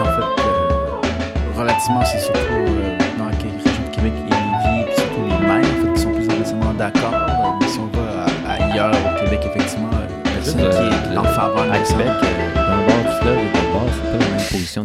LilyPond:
<<
  \new Staff \with { instrumentName = "Clean electric guitar" } { \time 4/4 \key a \major \tempo 4 = 182 e''8 c''8 cis''2 r4 | r4 \tuplet 3/2 { a''4 fis''8 e''8 d''8 cis''8 b'8 a'8 fis'8 } | \tuplet 3/2 { e'8 d'4~ } d'2~ d'8 r8 | r4 \tuplet 3/2 { a''4 fis''8 e''8 d''8 cis''8 b'8 a'8 fis'8 } |
\tuplet 3/2 { e'8 e'4~ } e'2~ e'8 r8 | r4. e''8 fis''8 b''4 r8 | r4 \tuplet 3/2 { r4 g''8 e''8 g''8 e''8 g''8 e''8 d''8~ } | d''4. r2 r8 |
cis''8 e''8 fis''4 e''8 cis''8 b'8 a'8 | r8 e''8 a'8 g'8 e''8 a'8 g'8 e''8 | a'8 g'8 a'8 r2 r8 | }
  \new Staff \with { instrumentName = "Steel-string acoustic guitar" } { \time 4/4 \key a \major <a, e a cis' a'>8 <a cis' a'>8 <a, e a cis' a'>8 <a cis' a'>8 <e a cis' a'>8 <a cis' a'>8 <a, e a cis' a'>8 <a cis' a'>8 | <d a d' fis'>8 <a d' fis'>8 <d a d' fis'>8 <a d' fis'>8 <d a d' fis'>8 <a d' fis'>8 <d a d' fis'>8 <a d' fis'>8 | <d a d' fis'>8 <a d' fis'>8 <d a d' fis'>8 <a d' fis'>8 <d a d' fis'>8 <a d' fis'>8 <d a d' fis'>8 <a d' fis'>8 | <d a d' fis'>8 <a d' fis'>8 <d a d' fis'>8 <a d' fis'>8 <d a d' fis'>8 <a d' fis'>8 <d a d' fis'>8 <a d' fis'>8 |
<a, e a cis' e'>8 <a cis' e'>8 <a, e a cis' e'>8 <a cis' e'>8 <e a cis' e'>8 <a cis' e'>8 <a, e a cis' e'>8 <a cis' e'>8 | <e, b, e gis b e'>8 <e gis b e'>8 <e, b, e gis b e'>8 <e gis b e'>8 <e gis b e'>8 <e gis b e'>8 <e, b, e gis b e'>8 <e gis b e'>8 | <e, b, e gis b e'>8 <e gis b e'>8 <e, b, e gis b e'>8 <e gis b e'>8 <e gis b e'>8 <e gis b e'>8 <e, b, e gis b e'>8 <e gis b e'>8 | <d a d' fis'>8 <a d' fis'>8 <d a d' fis'>8 <a d' fis'>8 <d a d' fis'>8 <a d' fis'>8 <d a d' fis'>8 <a d' fis'>8 |
<a, e a cis' e'>8 <a cis' e'>8 <a, e a cis' e'>8 <a cis' e'>8 <e gis b e'>8 <e gis b e'>8 <e, b, e gis b e'>8 <e gis b e'>8 | <a, e a cis' e'>8 <a cis' e'>8 <a, e a cis' e'>8 <a cis' e'>8 <e a cis' e'>8 <a cis' e'>8 <a, e a cis' e'>8 <a cis' e'>8 | <a, e a cis' e'>8 <a cis' e'>8 <a, e a cis' e'>8 <a cis' e'>8 <e a cis' e'>8 <a cis' e'>8 <a, e a cis' e'>8 <a cis' e'>8 | }
  \new Staff \with { instrumentName = "Analog synth bass" } { \clef bass \time 4/4 \key a \major a,,4 cis,8 e,8 cis,4 e,4 | d,4 fis,8 a,8 fis,4 d,4 | d,4 fis,8 a,8 fis,4 d,4 | d,4 fis,8 a,8 fis,4 gis,,4 |
a,,4 cis,8 e,8 cis,4 dis,,4 | e,,4 gis,,8 b,,8 gis,,4 e,,4 | e,,4 gis,,8 b,,8 gis,,4 e,4 | d,4 fis,8 a,8 fis,4 d,4 |
a,,4 cis,8 d,,8 e,,4 gis,,4 | a,,4 cis,8 e,8 cis,4 a,,4 | a,,4 cis,8 e,8 cis,4 a,,4 | }
  \new DrumStaff \with { instrumentName = "Drums" } \drummode { \time 4/4 <hh bd>8 hh8 <hh sn>8 hh8 <hh bd>8 hh8 <hh sn>8 sn8 | <hh bd>8 hh8 <hh sn>8 hh8 <hh bd>8 hh8 <hh sn>8 hh8 | <hh bd>8 hh8 <hh sn>8 hh8 <hh bd>8 hh8 <hh sn>8 hh8 | <hh bd>8 hh8 <hh sn>8 hh8 <hh bd>8 hh8 <hh sn>8 hh8 |
<hh bd>8 hh8 <hh sn>8 hh8 <hh bd>8 hh8 <hh sn>8 hh8 | <hh bd>8 hh8 <hh sn>8 hh8 <hh bd>8 hh8 <hh sn>8 hh8 | <hh bd>8 hh8 <hh sn>8 hh8 <hh bd>8 hh8 <hh sn>8 hh8 | <hh bd>8 hh8 <hh sn>8 hh8 <hh bd>8 hh8 <hh sn>8 hh8 |
<hh bd>8 hh8 <hh sn>8 hh8 <hh bd>8 hh8 sn8 sn8 | <bd cymr>8 cymr8 <cymr sn>8 cymr8 <bd cymr>8 cymr8 <cymr sn>8 cymr8 | <bd cymr>8 cymr8 <cymr sn>8 cymr8 <bd cymr>8 cymr8 <cymr sn>8 cymr8 | }
>>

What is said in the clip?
En fait, euh, relativement, c'est surtout euh, dans quelques régions de Québec et Lévis, puis surtout les maires, en fait, qui sont plus nécessairement d'accord. Euh, Mais si on va à- ailleurs au Québec, effectivement, il n'y a Mais personne juste, qui euh, est le- en faveur À. Québec, euh, d'un bord du fleuve et de l'autre bord, c'est pas la même position